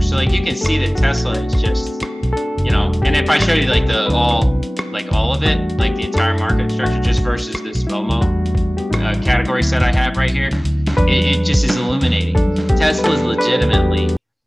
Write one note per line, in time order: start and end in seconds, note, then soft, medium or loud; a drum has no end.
0.00 0.40 E1 medium
0.00 0.43 G3 soft
0.00 0.27 A3 medium
0.00 0.43 D4 soft
0.00 0.43 F#4 medium
0.18 closed hi-hat soft
0.27 0.61 B3 medium
0.27 0.63 G4 medium
0.27 kick medium
0.27 closed hi-hat medium
0.50 muted fingered electric bass stroke soft
0.50 closed hi-hat soft
0.61 0.91 F#1 medium
0.61 1.28 A#3 soft
0.61 0.95 D4 medium
0.61 1.29 E4 medium
0.61 0.94 A4 medium
0.61 closed hi-hat medium
0.66 cross-stick loud
0.86 closed hi-hat soft
0.95 1.32 A#1 medium
0.95 1.31 A3 medium
0.95 1.32 F#4 medium
0.95 kick medium
0.95 closed hi-hat medium
1.18 closed hi-hat soft
1.32 1.88 B1 medium
1.32 2.31 A3 soft
1.32 2.31 D4 soft
1.32 2.32 F#4 medium
1.32 closed hi-hat medium
1.53 kick medium
1.53 cross-stick soft
1.53 closed hi-hat soft
1.64 2.32 C4 medium
1.64 2.31 A4 medium
1.64 kick medium
1.64 closed hi-hat medium
1.86 closed hi-hat soft
2.00 muted fingered electric bass stroke soft
2.00 cross-stick medium
2.00 closed hi-hat medium
2.23 2.33 B1 medium
2.23 closed hi-hat soft
2.33 2.69 D4 medium
2.33 3.05 A4 medium
2.37 closed hi-hat medium
2.57 2.68 F#1 medium
2.57 closed hi-hat soft
2.69 3.26 E1 loud
2.69 3.18 G3 soft
2.69 3.19 A3 soft
2.69 3.19 D4 soft
2.69 3.19 F#4 medium
2.69 kick loud
2.69 closed hi-hat medium
2.93 closed hi-hat soft
3.02 3.70 C4 medium
3.02 3.68 G4 medium
3.02 kick medium
3.02 closed hi-hat medium
3.26 closed hi-hat soft
3.39 3.67 A1 loud
3.39 3.88 G3 soft
3.39 3.88 C#4 soft
3.39 3.88 F4 medium
3.39 cross-stick medium
3.39 closed hi-hat medium
3.62 closed hi-hat soft
3.72 3.91 C2 medium
3.72 4.06 C4 medium
3.72 4.08 A4 medium
3.72 kick medium
3.72 closed hi-hat medium
3.93 closed hi-hat soft
4.06 4.36 D2 medium
4.06 5.41 F#3 soft
4.06 5.42 B3 soft
4.06 5.42 C4 soft
4.06 4.73 D4 medium
4.06 5.42 E4 medium
4.06 4.72 B4 medium
4.10 closed hi-hat medium
4.29 cross-stick soft
4.29 closed hi-hat soft
4.42 4.60 C2 medium
4.42 kick medium
4.42 closed hi-hat medium
4.63 closed hi-hat soft
4.77 cross-stick loud
4.77 closed hi-hat medium
4.99 closed hi-hat soft
5.11 5.46 D2 medium
5.11 kick medium
5.11 closed hi-hat medium
5.34 closed hi-hat soft
5.45 5.91 E2 loud
5.45 6.11 G3 soft
5.45 5.78 A3 medium
5.45 6.11 D4 soft
5.45 6.12 F#4 medium
5.45 kick medium
5.45 closed hi-hat medium
5.70 closed hi-hat soft
5.79 6.13 B3 medium
5.79 6.15 G4 medium
5.79 kick medium
5.79 closed hi-hat medium
6.02 muted fingered electric bass stroke soft
6.02 closed hi-hat soft
6.14 6.43 F#2 medium
6.14 6.80 F#3 soft
6.14 6.47 D4 medium
6.14 6.81 E4 soft
6.14 6.46 A4 medium
6.14 cross-stick loud
6.14 closed hi-hat medium
6.38 closed hi-hat soft
6.49 6.86 A2 medium
6.49 6.82 A3 medium
6.49 6.82 F#4 medium
6.49 kick medium
6.49 closed hi-hat medium
6.69 closed hi-hat soft
6.83 7.40 B1 medium
6.83 7.84 A3 medium
6.83 8.18 D4 soft
6.83 8.18 F#4 medium
6.83 closed hi-hat medium
7.05 kick medium
7.05 cross-stick soft
7.05 closed hi-hat soft
7.17 kick medium
7.17 closed hi-hat medium
7.39 closed hi-hat soft
7.52 muted fingered electric bass stroke soft
7.52 cross-stick loud
7.52 closed hi-hat medium
7.75 7.85 B1 medium
7.75 closed hi-hat soft
7.87 8.20 G3 medium
7.87 8.19 E4 medium
7.87 closed hi-hat medium
8.09 8.19 D2 medium
8.09 closed hi-hat soft
8.21 8.78 E2 medium
8.21 8.87 G3 soft
8.21 8.74 A3 medium
8.21 8.88 D4 soft
8.21 8.88 F#4 medium
8.21 kick medium
8.21 closed hi-hat medium
8.46 closed hi-hat soft
8.55 kick medium
8.55 closed hi-hat medium
8.77 8.85 B3 medium
8.77 8.83 G4 medium
8.77 closed hi-hat soft
8.90 9.19 A1 medium
8.90 9.24 G3 medium
8.90 9.57 C#4 soft
8.90 9.22 D#4 medium
8.90 9.57 F4 medium
8.90 cross-stick loud
8.90 closed hi-hat medium
9.14 closed hi-hat soft
9.25 9.43 C2 medium
9.25 10.60 A3 medium
9.25 9.60 E4 medium
9.25 kick medium
9.25 cross-stick soft
9.25 closed hi-hat medium
9.45 closed hi-hat soft
9.60 9.82 D2 loud
9.60 10.09 F#3 soft
9.60 10.09 B3 soft
9.60 10.09 C4 soft
9.60 10.09 E4 medium
9.60 closed hi-hat medium
9.80 9.92 C2 medium
9.80 kick medium
9.80 closed hi-hat soft
9.93 kick medium
9.93 closed hi-hat medium
10.14 10.44 B1 medium
10.14 closed hi-hat soft
10.28 closed hi-hat medium
10.51 10.61 D2 medium
10.51 snare soft
10.51 closed hi-hat soft
10.64 10.92 D2 medium
10.64 closed hi-hat medium
10.86 snare medium
10.86 closed hi-hat soft
10.97 11.54 E2 loud
10.97 12.34 F#3 medium
10.97 12.35 G3 soft
10.97 11.98 D4 medium
10.97 11.96 B4 loud
10.97 kick loud
10.97 closed hi-hat medium
11.22 closed hi-hat soft
11.33 closed hi-hat medium
11.54 kick loud
11.54 closed hi-hat soft
11.68 finger snap medium
11.68 snare loud
11.68 closed hi-hat medium
11.89 muted fingered electric bass stroke soft
12.01 12.70 E2 medium
12.01 snare soft
12.01 closed hi-hat medium
12.21 closed hi-hat soft
12.35 12.66 F#3 soft
12.35 12.67 G3 soft
12.35 12.68 D4 medium
12.35 12.67 A4 medium
12.35 kick medium
12.35 closed hi-hat medium
12.56 snare soft
12.56 closed hi-hat soft
12.69 13.05 D2 medium
12.69 12.98 B3 medium
12.69 13.00 G4 medium
12.69 kick loud
12.69 closed hi-hat medium
12.90 closed hi-hat soft
12.98 13.04 B4 medium
13.04 13.33 E2 medium
13.04 13.37 D4 medium
13.04 13.36 A4 loud
13.04 finger snap medium
13.04 snare loud
13.04 closed hi-hat medium
13.38 13.71 D4 medium
13.38 13.74 B4 loud
13.38 closed hi-hat medium
13.61 13.71 D2 medium
13.61 closed hi-hat soft
13.73 14.17 E2 loud
13.73 14.17 G3 medium
13.73 14.17 B3 medium
13.73 14.17 D4 medium
13.73 14.17 F#4 medium
13.73 14.17 G4 medium
13.73 kick loud
13.73 closed hi-hat medium
13.97 closed hi-hat soft
14.09 closed hi-hat medium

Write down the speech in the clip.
So like you can see that Tesla is just, you know, and if I show you like the all like all of it, like the entire market structure, just versus this Momo uh, category set I have right here, it, it just is illuminating. Tesla is legitimately